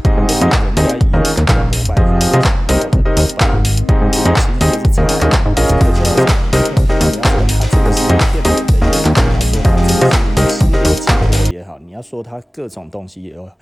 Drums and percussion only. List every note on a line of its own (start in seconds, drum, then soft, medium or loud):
0.05 kick loud
0.05 closed hi-hat medium
0.29 open hi-hat loud
0.41 closed hi-hat medium
0.52 kick loud
0.52 clap loud
0.52 closed hi-hat medium
0.77 open hi-hat loud
0.89 closed hi-hat medium
1.01 kick loud
1.01 closed hi-hat medium
1.25 open hi-hat loud
1.37 clap soft
1.37 closed hi-hat medium
1.48 kick loud
1.48 clap loud
1.48 closed hi-hat medium
1.73 open hi-hat loud
1.85 closed hi-hat medium
1.97 kick loud
1.97 closed hi-hat medium
2.21 open hi-hat loud
2.33 closed hi-hat medium
2.44 kick loud
2.44 clap loud
2.44 closed hi-hat soft
2.69 open hi-hat loud
2.81 closed hi-hat medium
2.93 kick loud
2.93 closed hi-hat medium
3.17 open hi-hat loud
3.29 closed hi-hat medium
3.40 kick loud
3.40 clap loud
3.40 closed hi-hat soft
3.65 open hi-hat loud
3.77 closed hi-hat medium
3.89 kick loud
3.89 closed hi-hat soft
4.13 open hi-hat loud
4.25 closed hi-hat medium
4.36 kick loud
4.36 clap loud
4.36 closed hi-hat medium
4.61 open hi-hat loud
4.73 closed hi-hat medium
4.85 kick loud
4.85 closed hi-hat medium
5.09 open hi-hat loud
5.21 clap soft
5.21 closed hi-hat medium
5.32 kick loud
5.32 clap loud
5.32 closed hi-hat soft
5.57 open hi-hat loud
5.69 closed hi-hat medium
5.81 kick loud
5.81 closed hi-hat soft
5.81 closed hi-hat medium
5.94 snare soft
6.05 closed hi-hat medium
6.05 open hi-hat loud
6.17 closed hi-hat medium
6.28 kick loud
6.28 snare loud
6.28 clap loud
6.28 closed hi-hat medium
6.53 snare medium
6.53 closed hi-hat medium
6.53 open hi-hat loud
6.65 closed hi-hat medium
6.77 kick loud
6.77 closed hi-hat medium
6.89 snare soft
7.01 closed hi-hat medium
7.01 open hi-hat loud
7.13 closed hi-hat medium
7.24 kick loud
7.24 snare loud
7.24 clap loud
7.24 closed hi-hat medium
7.38 snare soft
7.49 closed hi-hat medium
7.49 open hi-hat loud
7.61 snare medium
7.61 closed hi-hat medium
7.73 kick loud
7.73 closed hi-hat medium
7.85 closed hi-hat soft
7.96 closed hi-hat medium
7.96 open hi-hat loud
8.09 closed hi-hat medium
8.20 kick loud
8.20 snare loud
8.20 clap loud
8.20 closed hi-hat medium
8.20 open hi-hat medium
8.33 closed hi-hat soft
8.45 closed hi-hat medium
8.45 open hi-hat loud
8.57 closed hi-hat medium
8.68 kick loud
8.68 closed hi-hat medium
8.82 snare soft
8.93 closed hi-hat medium
8.93 open hi-hat loud
9.05 clap soft
9.05 closed hi-hat medium
9.16 kick loud
9.16 snare loud
9.16 clap loud
9.16 closed hi-hat medium
9.29 snare soft
9.41 closed hi-hat medium
9.41 open hi-hat loud
9.53 snare soft
9.53 closed hi-hat medium
9.65 kick loud
9.65 closed hi-hat medium
9.77 snare soft
9.88 closed hi-hat medium
9.88 open hi-hat loud
10.01 closed hi-hat medium
10.12 kick loud
10.12 snare loud
10.12 clap loud
10.12 closed hi-hat medium
10.37 snare medium
10.37 closed hi-hat medium
10.37 open hi-hat medium
10.49 closed hi-hat medium
10.61 kick loud
10.61 closed hi-hat medium
10.72 snare soft
10.85 closed hi-hat medium
10.85 open hi-hat loud
10.97 closed hi-hat medium
11.07 kick loud
11.07 snare loud
11.07 clap loud
11.07 closed hi-hat medium
11.22 snare soft
11.32 snare loud
11.32 closed hi-hat medium
11.32 open hi-hat loud
11.45 closed hi-hat medium